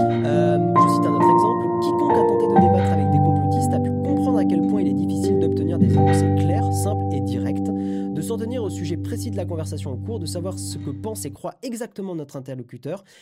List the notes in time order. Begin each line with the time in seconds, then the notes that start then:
Already playing: A#2 D5 F5
0.31 F3
0.76 D4 C6
1.20 F4 A#5
2.09 A#4 A5
2.56 G2 B4 G5
3.05 D3
3.56 B3
4.08 D4
5.23 G4
5.80 G2 D3
5.87 D4 G4
5.94 B4 G5